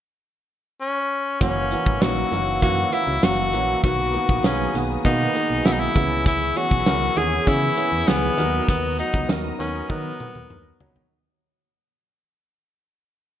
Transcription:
0.81 tenor saxophone C#4
1.40 fm bass F#1, grand piano E3 A#3 C#4 F#4, tenor saxophone C#4, analog synth pad F#4 C#5 A#5 E6, kick, closed hi-hat
1.71 grand piano E3 A#3 C#4 F#4, closed hi-hat
1.86 fm bass G#1, kick
2.02 fm bass A#1, grand piano E3 A#3 C#4 D#4, tenor saxophone F#4, snare, closed hi-hat
2.32 fm bass F#1, grand piano E3 A#3 C#4 F#4, closed hi-hat
2.62 fm bass F#2, grand piano E3 A#3 C#4 F#4, tenor saxophone F#4, kick, closed hi-hat
2.92 grand piano E3 A#3 C#4 F#4, tenor saxophone E4, closed hi-hat
3.07 fm bass C#2
3.22 fm bass F#1, grand piano E3 A#3 C#4 F#4, tenor saxophone F#4, snare, closed hi-hat
3.53 fm bass A#1, grand piano E3 A#3 C#4 F#4, closed hi-hat
3.84 fm bass B1, grand piano D#3 A#3 B3 F#4, tenor saxophone F#4, analog synth pad B4 D#6, kick, closed hi-hat
4.14 grand piano D#3 A#3 B3 F#4, closed hi-hat
4.29 fm bass A#1, kick
4.44 fm bass B1, grand piano D#3 A#3 B3 G#4, tenor saxophone C#4, snare, closed hi-hat
4.74 fm bass B1, grand piano D#3 A#3 B3 F#4, closed hi-hat
5.04 fm bass B2, grand piano D#3 A#3 B3 F#4, tenor saxophone D#4, kick, closed hi-hat
5.34 grand piano D#3 A#3 B3 G#4, closed hi-hat
5.50 fm bass B1
5.65 fm bass B1, grand piano D#3 A#3 B3 F#4, tenor saxophone E4, snare, closed hi-hat
5.73 tenor saxophone D#4
5.80 tenor saxophone E4
5.95 fm bass C#2, grand piano E3 B3 C#4 G#4, analog synth pad G#4 C#5 B5 E6, kick, closed hi-hat
6.26 tenor saxophone E4, kick, closed hi-hat
6.56 grand piano E3 B3 C#4 G#4, tenor saxophone F#4, closed hi-hat
6.71 fm bass B1, kick
6.86 fm bass C#2, grand piano E3 B3 C#4 A#4, snare, closed hi-hat
7.16 fm bass D#2, grand piano E3 B3 C#4 G#4, tenor saxophone G#4, closed hi-hat
7.46 fm bass C#3, grand piano E3 B3 C#4 G#4, tenor saxophone E4, kick, closed hi-hat
7.77 grand piano E3 B3 C#4 G#4, closed hi-hat
7.92 fm bass E2
8.07 fm bass C#2, grand piano E3 B3 C#4 G#4, tenor saxophone B3, snare, closed hi-hat
8.37 fm bass D#2, grand piano F#3 B3 D#4 A#4, analog synth pad B3 F#4 A#5 D#6, closed hi-hat
8.68 fm bass D#2, tenor saxophone B3, kick, closed hi-hat
8.98 grand piano F#3 B3 D#4 F#4, tenor saxophone D#4, closed hi-hat
9.14 fm bass C#2, kick
9.29 fm bass D#2, grand piano F#3 B3 D#4 A#4, snare, closed hi-hat
9.59 fm bass D#2, grand piano F#3 B3 D#4 A#4, tenor saxophone C#4, closed hi-hat
9.89 fm bass D#3, grand piano F#3 B3 D#4 A#4, tenor saxophone B3, kick, high tom
10.20 grand piano F#3 B3 D#4 A#4, mid tom
10.35 fm bass D#2, mid tom
10.50 fm bass D#2, grand piano F#3 B3 D#4 A#4, mid tom
10.80 fm bass C#2, grand piano F#3 B3 D#4 C#5, floor tom
10.96 floor tom

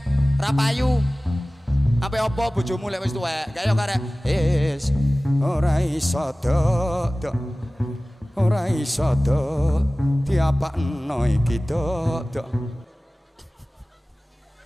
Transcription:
0.06 picked electric bass C#2
0.18 picked electric bass C#2
0.48 picked electric bass C#3
0.78 picked electric bass C#2
1.26 picked electric bass F2
1.68 picked electric bass C#2
1.85 picked electric bass A#1
1.97 picked electric bass B1
2.27 picked electric bass B1
2.58 picked electric bass B2
2.87 muted picked electric bass stroke
3.05 picked electric bass B2
3.47 muted picked electric bass stroke
3.65 picked electric bass A2
3.94 picked electric bass B2
4.25 picked electric bass C2
4.36 picked electric bass C#2
4.83 picked electric bass C#2
4.95 picked electric bass C#2
5.25 picked electric bass C#3
5.55 picked electric bass C#2
6.03 picked electric bass F2
6.44 picked electric bass C#2
6.62 picked electric bass A#1
6.74 picked electric bass B1
7.04 picked electric bass B1
7.33 picked electric bass B2
7.63 muted picked electric bass stroke
7.80 picked electric bass B2
8.22 muted picked electric bass stroke
8.39 picked electric bass A2
8.69 picked electric bass B2
8.98 picked electric bass C2
9.09 picked electric bass C#2
9.57 picked electric bass C#2
9.69 picked electric bass C#2
9.99 picked electric bass C#3
10.28 picked electric bass C#2
10.76 picked electric bass F2
11.18 picked electric bass C#2
11.36 picked electric bass A#1
11.47 picked electric bass B1
11.76 picked electric bass B1
12.06 picked electric bass B2
12.36 muted picked electric bass stroke
12.53 picked electric bass B2

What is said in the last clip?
Ra payu. Apa apa bojomu lek wis tuwek? Gak yo karek. Wis ora iso dok. Ora iso dok diapakno iki dok dok.